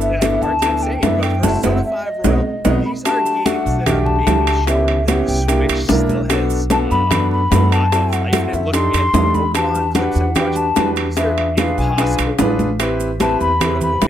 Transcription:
Already playing: upright bass G1
0.01 flute E5, high conga, maracas
0.21 grand piano B3 D4 E4 A4, high bongo, high conga, high timbale, low timbale, maracas
0.42 upright bass D2, flute A5, high conga, maracas
0.62 grand piano B3 D4 E4 A4, high bongo, high conga, high timbale, maracas
0.82 flute G5, high conga
1.02 upright bass F#2, grand piano B3 D4 E4 A4, flute E5, high bongo, low bongo, high conga, high timbale, low timbale, maracas
1.23 flute G5, high conga, high timbale, maracas
1.43 upright bass F#1, grand piano C4 E4 F#4, flute A5, low bongo, high conga, high timbale, maracas
1.63 upright bass F#1, grand piano C4 E4 F#4, flute F#5, low bongo, high conga, high timbale, maracas
1.85 flute E5
2.05 flute D#5
2.24 upright bass B1, grand piano B3 D#4 F#4, low bongo, high conga, high timbale, maracas
2.65 upright bass B1, grand piano B3 D#4 F#4, low bongo, high conga, high timbale, maracas
2.85 flute B5
3.05 grand piano A3 D4 F#4 G4, flute A5, high bongo, high conga, high timbale, maracas
3.25 high conga, maracas
3.45 grand piano A3 D4 F#4 A4, flute F#5, high bongo, high conga, high timbale, low timbale, maracas
3.66 upright bass B1, high conga, maracas
3.86 grand piano A3 D4 F#4 G4, flute G5, high bongo, high conga, low conga, high timbale, maracas
4.06 flute A5, high conga, low conga
4.26 upright bass C#2, grand piano A3 D4 F#4 G4, high bongo, low bongo, high conga, high timbale, low timbale, maracas
4.47 high conga, high timbale, maracas
4.66 grand piano B3 C#4 E4 G4, flute E5, high bongo, high conga, high timbale, maracas
4.88 high bongo, high conga, high timbale
5.08 grand piano B3 C#4 E4 G4, flute F#5, high bongo, high conga, high timbale, low timbale, maracas
5.28 upright bass C2, flute G5, high bongo, high conga, maracas
5.48 grand piano A#3 D4 E4 G4, high bongo, high conga, high timbale, maracas
5.69 upright bass C2, high conga, high timbale, maracas
5.88 upright bass B1, grand piano A#3 D4 E4 A#4, high bongo, low bongo, high conga, low timbale, maracas
6.09 high bongo, high conga, maracas
6.29 grand piano B3 D4 F#4 A4, high bongo, high conga, high timbale, maracas
6.50 high conga, maracas
6.70 grand piano B3 D4 F#4 A4, flute A5, high bongo, high conga, high timbale, low timbale, maracas
6.91 upright bass F#2, flute B5, high conga, maracas
7.10 grand piano B3 D4 F#4 A4, high bongo, high conga, low conga, high timbale, maracas
7.31 flute B5, high conga
7.51 upright bass F#2, grand piano B3 D4 F#4 A4, high bongo, low bongo, high conga, high timbale, low timbale, maracas
7.72 flute A5, high timbale, maracas
7.92 grand piano C4 E4 F#4 A4, high bongo, high conga, high timbale, maracas
8.12 flute F#5, high bongo, high conga, high timbale, maracas
8.32 grand piano C4 E4 F#4 A4, high bongo, high conga, high timbale, low timbale, maracas
8.53 upright bass F2, flute E5, high bongo, high conga, maracas
8.73 grand piano D4 D#4 G4 A4, flute C6, high bongo, high conga, high timbale, maracas
8.94 upright bass F2, high conga, high timbale, maracas
9.14 upright bass E2, grand piano D4 D#4 G4 A4, high bongo, low bongo, high conga, low timbale, maracas
9.34 flute B5, high bongo, high conga, maracas
9.54 grand piano D4 F#4 G4 B4, flute A5, high bongo, high conga, high timbale, maracas
9.75 high conga, maracas
9.95 grand piano D4 F#4 G4 B4, flute F#5, high bongo, high conga, high timbale, low timbale, maracas
10.15 upright bass E2, high conga, maracas
10.35 grand piano D4 F#4 G4 B4, flute G5, high bongo, high conga, low conga, high timbale, maracas
10.56 flute A5, high conga, maracas
10.76 upright bass E2, grand piano D4 F#4 G4 B4, high bongo, low bongo, high conga, high timbale, low timbale, maracas
10.96 high conga, high timbale, maracas
11.17 grand piano D4 F4 G#4 B4, flute E5, high bongo, high conga, high timbale, maracas
11.37 high bongo, high conga, high timbale
11.57 grand piano D4 F4 G#4 B4, flute F5, high bongo, high conga, high timbale, low timbale, maracas
11.78 upright bass B1, flute G#5, high bongo, high conga, maracas
11.98 grand piano D4 F4 G#4 B4, high bongo, high conga, high timbale, maracas
12.18 upright bass B1, high conga, high timbale, maracas
12.38 upright bass A1, grand piano D4 F4 G#4 B4, high bongo, low bongo, high conga, low timbale, maracas
12.59 high bongo, high conga, maracas
12.79 grand piano C4 E4 G4 B4, high bongo, high conga, high timbale, maracas
13.00 high conga, maracas
13.20 grand piano C4 E4 G4 B4, flute A5, high bongo, high conga, high timbale, low timbale, maracas
13.40 upright bass E2, flute B5, high conga, maracas
13.60 grand piano C4 E4 G4 B4, high bongo, high conga, low conga, high timbale, maracas
13.81 flute B5, high conga, low conga, maracas
14.01 upright bass F2, grand piano C4 E4 G4 B4, high bongo, low bongo, high conga, high timbale, low timbale, maracas

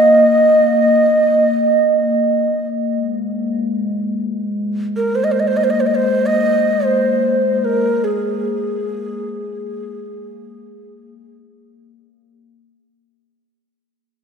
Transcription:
Already playing: glass harmonica A#3, native american-style wooden flute D#5
2.90 glass harmonica G#3
4.97 native american-style wooden flute A#4
5.07 glass harmonica A#3
5.15 native american-style wooden flute C5
5.24 native american-style wooden flute D#5
5.32 native american-style wooden flute C5
5.40 native american-style wooden flute D#5
5.48 native american-style wooden flute C5
5.57 native american-style wooden flute D#5
5.64 native american-style wooden flute C5
5.70 native american-style wooden flute D#5
5.80 native american-style wooden flute C5
5.86 native american-style wooden flute D#5
5.96 native american-style wooden flute C5
6.26 native american-style wooden flute D#5
6.85 native american-style wooden flute C5
7.65 native american-style wooden flute A#4
8.04 native american-style wooden flute G#4

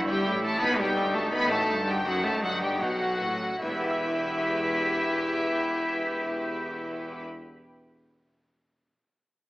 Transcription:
Already playing: double bass section G1, lute G2, cello section G2, viola section E4
0.09 cello G3, lute E4, violin section G4 G5
0.26 double bass section A1, lute A2 G4, cello section A2
0.43 cello A3, lute E4, violin section A4 A5
0.61 double bass section B1, cello section B2, lute B2, cello B3, viola section D#4, violin section B4 B5
0.78 cello G3, lute F#4, violin section G4 G5
0.96 double bass section G1, lute G2 A4, cello section G2
1.14 cello A3, lute F#4, violin section A4 A5
1.32 double bass section A1, lute A2 D#4, cello section A2, cello B3, violin section B4 B5
1.50 cello A3, lute F#4, violin section A4 A5
1.69 double bass section G1, lute G2 A4, cello section G2
1.87 cello G3, lute F#4, violin section G4 G5
2.05 double bass section F#1, lute F#2, cello section F#2, cello F#3, viola section D#4, violin section F#4 F#5
2.24 cello A3, lute F#4, violin section A4 A5
2.42 double bass section G1, cello section G2, lute G2 A4, cello F#3, violin section F#4 F#5
2.62 cello G3, lute F#4, violin section G4 G5
2.81 double bass section B1, cello section B2, lute B2 D#4, cello F#3, viola section F#4, violin section F#4 F#5
3.02 lute F#4
3.22 double bass section A1, cello section A2, lute A2 A4
3.42 lute F#4
3.61 double bass section E1, cello section E2, lute E3, cello E4, viola section G4, violin section B4 E5
3.69 lute B3
3.76 lute E4
3.83 lute G4
3.90 lute E5

